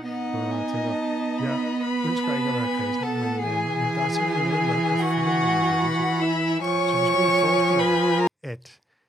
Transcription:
0.08 B3 D#4 D#5 F#5
0.52 G#5
0.94 A5
1.38 B5
1.81 B4 B5
2.24 A5
2.64 G#5
3.02 A4 F#5 A5
3.41 E3 G#4 G#5
3.83 G#5
5.01 F#4 F#5
5.80 B5
6.21 E4 E5
6.62 F3 C#5 G#5 C#6
7.78 B4 B5
8.19 A#4 A#5

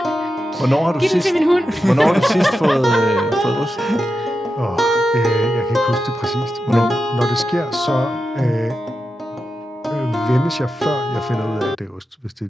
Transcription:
Already playing: F4
0.05 F2 D#4
0.37 G#3
0.54 F3
0.85 G#3
1.03 C3
1.35 D#4
1.51 G2
1.82 G#2
2.00 A#2 F3 G#3 C#4 G#4
2.33 G#4
2.49 F3
2.84 A#4
2.99 F2
3.32 G#4
3.47 F3
3.78 A#4
3.95 A#2 G#4
4.26 C#4
4.45 A#3
4.78 A#4
4.95 F2
5.25 G#4
5.43 A#3
5.75 C5
5.92 F2 G#4
6.24 G#4
6.42 F3
6.72 F4
6.90 C3 G#4
7.21 G#4
7.40 F3
7.73 F4
7.87 F2 D#4
8.39 F3
8.70 G#3
8.87 C3
9.20 D#4
9.37 F3
9.84 C#3 D#4
10.13 F4
10.35 F3
10.81 G#2 G#4
11.14 F4
11.34 D#3
11.61 C#3 G4

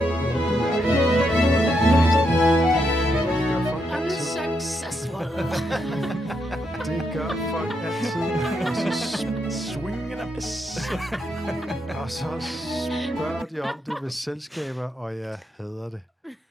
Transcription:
Already playing: E2 E4 C#5
0.00 G#3 G#4 B4
0.11 B3 E4 G#4
0.23 G#3 G#4 B4
0.35 E2 B3 E4 G#4 B4
0.47 G#3 G#4 B4
0.59 B3 E4 G#4
0.71 G#3 G#4 B4 E5
0.83 E2 A3 E4 B4 D#5 E5
0.95 E3 C#4 C#5
1.07 A3 E4 E5
1.19 E3 C#4 C#5
1.31 E2 A3 E4 A4 E5
1.43 E3 C#4 C#5
1.55 A3 E4 E5
1.67 E3 C#4 C#5 G#5
1.79 E2 A3 E4 E5 A5
1.91 E3 C#4 C#5
2.03 A3 E4 E5
2.15 E3 C#4 C#5
2.27 E2 E3 E4 B4 G#5
2.64 F#5
2.76 C#2 E3 E4 A4 E5
3.14 D#5
3.26 B1 F#3 D#4 F#4 A4 C#5
3.65 D#5
3.77 E2 E3 E4 G#4 E5
5.31 E2 G#3 E4 E5
5.68 D#2 D#4 D#5
5.80 C#2 C#4 C#5
6.29 B1 B3 B4
6.65 E2 E4 E5
6.77 D#2 A3 D#4 D#5
7.13 C#2 C#4 C#5
7.24 E2 E4 E5
7.61 G#2 G#4 G#5
7.72 A2 C#4 A4 A5
8.21 E2 B3 G#4 E5 G#5
8.45 E5
8.57 F#4 F#5
8.69 E2 E4 E5
8.94 E5
9.07 D#4 D#5
9.18 C#2 A3 C#4 C#5 E5
9.44 E5
9.56 E4 E5
9.67 B1 F#3 D#4 D#5 F#5
9.92 F#5
10.16 B1 B3 F#5
10.42 A3 F#5
10.68 B1 G#3 F#5
10.93 F#3 F#5
11.19 E2 G#3 E4 E5 G#5
11.44 G#5
11.57 D#4 D#5
11.69 E2 E3 C#4 C#5 G#5
11.93 A3 A4 G#5
12.17 E2 B3 B4 G#5
12.42 G#5
12.56 E4 E5
12.67 E2 B3 D#4 D#5 A5
12.91 A5
13.04 C#4 C#5
13.15 E2 A3 E4 E5 A5

